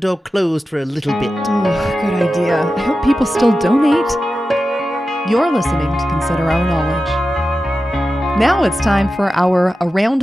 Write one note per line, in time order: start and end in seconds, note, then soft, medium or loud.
1.08 3.37 G#2 medium
1.08 3.34 G#4 medium
1.08 1.93 G#4 medium
1.08 3.35 D#5 medium
1.08 3.34 F#5 medium
1.08 5.62 C#6 medium
1.37 2.51 C#4 soft
1.65 2.21 D#4 medium
1.65 2.24 C#5 medium
1.94 2.79 G#4 soft
2.21 3.07 D#4 soft
2.21 2.51 C5 medium
2.49 3.65 C#4 soft
2.49 3.38 A#4 medium
2.80 3.37 G#4 medium
3.08 3.42 D#4 soft
3.35 5.65 A#3 medium
3.35 3.89 G#4 medium
3.35 4.22 G#4 soft
3.35 5.63 A#4 medium
3.35 9.04 F5 medium
3.35 5.63 G#5 medium
3.65 4.79 C#4 soft
3.92 4.50 F4 soft
3.92 4.52 A#4 medium
4.22 5.07 G#4 soft
4.50 5.36 F4 medium
4.50 5.32 C#5 medium
4.79 5.93 C#4 soft
5.08 5.65 G#4 medium
5.36 5.93 F4 soft
5.65 6.47 C#2 medium
5.65 7.92 C#3 medium
5.65 6.50 G#4 medium
5.65 9.05 C#5 medium
5.65 9.05 C6 medium
5.65 9.04 D#6 medium
5.93 7.06 F4 medium
6.22 6.78 D#4 medium
6.50 7.05 C#2 medium
6.50 7.36 G#4 medium
6.79 7.64 D#4 soft
7.07 7.35 C#2 medium
7.07 8.21 F4 soft
7.36 7.64 D#2 medium
7.36 7.93 G#4 medium
7.64 7.92 C2 medium
7.64 8.50 D#4 soft
7.93 8.75 C#2 medium
7.93 9.13 C#3 medium
7.93 8.79 G#4 medium
8.22 9.14 F4 medium
8.51 9.64 D#4 medium
8.79 9.07 C#2 medium
8.79 9.64 G#4 medium